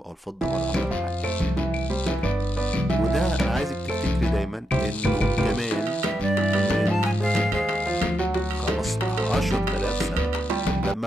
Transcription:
0.41 C2 E3 E4 E5, high conga, long guiro
0.58 high conga
0.74 G3 G4 C5, high conga, short guiro, claves
0.90 F2 F3 F4 F5, high conga, short guiro
1.08 high conga, long guiro
1.24 A3 A4 C5, high conga, claves
1.40 C2, high conga, short guiro
1.57 E3 E4 E5, high conga, short guiro
1.74 high conga, long guiro, claves
1.90 G3 G4 C5, high conga
2.06 E3 E4 E5, high conga, short guiro
2.23 G1 B3 B4 D5, high conga, short guiro, claves
2.40 high conga, long guiro
2.56 B3 B4 D5, high conga
2.73 C2, high conga, short guiro, claves
2.90 E3 E4 E5, high conga, short guiro
3.06 E3 E4 E5, high conga, long guiro
3.23 high conga
3.39 G3 G4 C5, high conga, short guiro, claves
3.55 F2 F3 F4 F5, high conga, short guiro
3.73 high conga, long guiro
3.88 A3 A4 C5, high conga, claves
4.05 C2, high conga, short guiro
4.22 E3 E4 E5, high conga, short guiro
4.71 C2 E4 G4 C5, low conga, long guiro, claves
5.04 G1 F4 G4 B4, low conga, long guiro, claves
5.20 G1 F4 G4 B4, low conga, long guiro, claves
5.37 G1 F4 G4 B4, low conga, long guiro, claves
5.71 E3 E4 E5, high bongo, high conga, long guiro
5.87 high bongo, high conga, high timbale
6.03 G3 G4 B4 E5, high bongo, high conga, high timbale, short guiro
6.19 G2 D5, high bongo, high conga, short guiro
6.37 E3 E4 E5, high bongo, high conga, high timbale, long guiro
6.53 G3 G4 B4, high conga, high timbale
6.69 G#2 G3 G4 B4, high bongo, low bongo, high conga, short guiro
6.85 F3 F4 F5, high bongo, high conga, high timbale, short guiro
6.90 A5
7.02 G#5, high bongo, high conga, high timbale, long guiro
7.19 G#3 G#4 C5 F5, high conga
7.35 high bongo, high conga, high timbale, short guiro
7.52 D#2 G#3 G#4 C5 F5, high bongo, high conga, high timbale, short guiro
7.68 high bongo, high conga, high timbale, long guiro
7.85 F3 F4 F5, high bongo, high conga
8.01 D2, high bongo, low bongo, high conga, high timbale, short guiro
8.19 F#3 F#4 F#5, high bongo, short guiro
8.34 F#3 F#4 F#5, high bongo, high conga, long guiro
8.51 high bongo, high conga, high timbale
8.68 A3 A4 C5, high bongo, high conga, high timbale, short guiro
8.84 A1, high bongo, high conga, short guiro
9.01 F#3 F#4 F#5, high bongo, high conga, high timbale, long guiro
9.17 A3 A4 C5, high conga, high timbale
9.33 G1 A3 A4 C5, high bongo, low bongo, high conga, short guiro
9.51 G3 G4 G5, high bongo, high conga, high timbale, short guiro
9.67 high bongo, high conga, high timbale, long guiro
9.83 B3 B4 D5, high conga
10.00 high bongo, high conga, high timbale, short guiro
10.16 D2 B3 B4 D5, high bongo, high conga, high timbale, short guiro
10.33 high bongo, high conga, high timbale, long guiro
10.50 G3 G4 G5, high bongo, high conga, high timbale
10.66 C2, high bongo, low bongo, high conga, short guiro
10.83 G3 G4 G5, high bongo, low timbale, short guiro

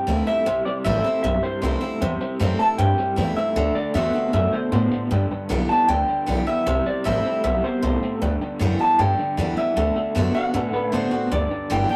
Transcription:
Already playing: G2 G5
0.07 D2 C3 E3 G3 A3 C4 E4 C5 E5 G5
0.27 C3 A3 C4 E4 C5 E5 G5
0.46 C2 C3 G3 C5 E5 G5
0.65 C3 G3 C5 D5 E5 G5, muted upright bass stroke
0.84 A1 C3 E3 G3 A3 C4 E4 C5 E5 G5
1.04 C3 A3 C4 E4 C5 E5 G5, muted upright bass stroke
1.23 B1 G2 C3 G3 C5 E5 G5
1.43 C3 G3 C5 E5 G5, muted upright bass stroke
1.62 C2 C3 E3 G3 A3 C4 E4 C5 E5 G5
1.81 C3 A3 C4 E4 C5 E5 G5, muted upright bass stroke
2.01 E2 C3 G3 C5 E5 G5
2.21 C3 G3 C5 E5 G5, muted upright bass stroke
2.40 F#2 C3 E3 G3 A3 C4 E4 C5 E5 G5
2.59 C3 A3 C4 E4 C5 E5 G5 A5, muted upright bass stroke
2.78 G2 C3 G3 C5 E5 G5
2.98 C3 G3 C5 E5 G5, muted upright bass stroke
3.16 E2 C3 E3 G3 A3 C4 E4 C5 E5 G5
3.36 C3 A3 C4 E4 C5 E5 G5, muted upright bass stroke
3.56 D2 D3 A3 A4 D5 F#5
3.75 D3 A3 A4 D5 F#5, muted upright bass stroke
3.94 E2 D3 A3 B3 C4 F#4 A4 D5 E5 F#5
4.13 D3 B3 C4 F#4 A4 D5 F#5, muted upright bass stroke
4.33 F#2 B2 D3 A3 A4 D5 E5 F#5
4.53 D3 A3 A4 C5 D5 F#5, muted upright bass stroke
4.72 A2 D3 B3 A4 C5 D5 F#5
4.91 D3 B3 A4 D5 F#5, muted upright bass stroke
5.11 G2 D3 B4 D5 G5
5.31 G2 D3 B4 D5 G5, muted upright bass stroke
5.49 B1 G2 D3 E3 G3 B3 G4 B4 D5 G5
5.69 G2 E3 B3 G4 B4 D5 G5 A5, muted upright bass stroke
5.88 D2 G2 D3 B4 D5 G5
6.08 G2 D3 B4 D5 G5, muted upright bass stroke
6.26 B1 G2 D3 E3 G3 B3 G4 B4 D5 G5
6.47 G2 E3 B3 G4 B4 D5 E5 G5
6.66 C2 C3 G3 C5 E5 G5
6.86 C3 G3 C5 D5 E5 G5, muted upright bass stroke
7.04 A1 C3 E3 G3 A3 C4 E4 C5 E5 G5
7.25 C3 A3 C5 E5 G5, muted upright bass stroke
7.44 B1 B2 C3 G3 C5 E5 G5
7.64 C3 G3 C5 E5 G5, muted upright bass stroke
7.82 C2 A2 C3 A3 C5 E5 G5
8.02 C3 A3 C5 E5 G5, muted upright bass stroke
8.21 D2 G2 D3 B4 D5 G5
8.41 G2 D3 B4 D5 G5, muted upright bass stroke
8.59 F#2 G2 D3 E3 G3 B3 G4 B4 D5 G5
8.79 G2 E3 B3 G4 B4 D5 F#5 A5, muted upright bass stroke
8.99 G2 D3 B4 D5 G5
9.18 G2 D3 B4 D5 G5, muted upright bass stroke
9.37 E2 G2 D3 E3 G3 B3 G4 B4 D5 G5
9.57 G2 E3 B3 G4 B4 D5 E5 G5
9.76 D2 D3 A3 A4 D5 F#5
9.95 D3 A3 A4 D5 F#5, muted upright bass stroke
10.15 F#2 D3 A3 B3 C4 F#4 A4 D5 F#5
10.34 D3 B3 C4 F#4 A4 D5 F#5, muted upright bass stroke
10.54 A2 B2 D3 A3 A4 D5 F#5
10.73 D3 A3 A4 B4 D5 F#5, muted upright bass stroke
10.89 D3 E5
10.93 A2 A3 B3 C4 F#4 A4 C5 D5 F#5
11.11 D3 B3 C4 F#4 A4 D5 F#5, muted upright bass stroke
11.31 D2 G2 D3 B4 D5 G5
11.50 G2 D3 B4 G5, muted upright bass stroke
11.70 G1 G2 D3 E3 G3 B3 G4 B4 G5
11.89 G2 D3 B3 G4 B4 D5 G5, muted upright bass stroke

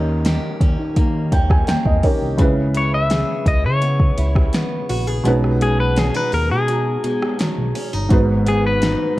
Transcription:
Already playing: D#2 D#3 A#3 C#4 G4 D#5, downlifter
0.25 G4, snare, closed hi-hat
0.61 D#2 C#4, kick, closed hi-hat
0.79 D#3
0.96 A#3, kick, closed hi-hat
1.32 D#2 C#4 G5, kick, closed hi-hat
1.50 G#5, kick, cross-stick
1.67 E2 A#3 G5, snare, closed hi-hat
1.85 E2 D#5, kick
2.03 D#3 A#3 C#4 G4 A#4 C#5, kick, open hi-hat
2.22 C2
2.38 C#2 C#3 G#3 C#4 E4 B4, kick, closed hi-hat
2.75 E4 C#5, closed hi-hat
2.94 E5
3.10 G#4, snare, closed hi-hat
3.46 C#2 E4 D#5, kick, closed hi-hat
3.64 C#3 C#5
3.82 B3, closed hi-hat
4.00 kick
4.18 C#2 E4, closed hi-hat
4.36 kick, cross-stick
4.53 B3, snare, closed hi-hat
4.89 A#1 F#4, open hi-hat
5.07 G#4
5.23 B1 B2 G#3 C#4 D#4, closed hi-hat
5.28 B4
5.44 cross-stick
5.61 G#3 G#4, closed hi-hat
5.80 B4
5.96 C#4 G#4, snare, closed hi-hat
6.14 D#4 B4
6.32 D#2 G#3 A#4, open hi-hat
6.51 B2 G#4
6.68 F#3, closed hi-hat
7.04 B2 G#3, closed hi-hat
7.22 cross-stick
7.39 B1 F#3, snare, closed hi-hat
7.58 B1
7.75 C#4, open hi-hat
7.93 G1 D#4
8.09 G#1 G#2 G#3 B3 F#4, kick, closed hi-hat
8.13 B4
8.46 B3 G#4, closed hi-hat
8.67 B4
8.82 D#4, snare, closed hi-hat

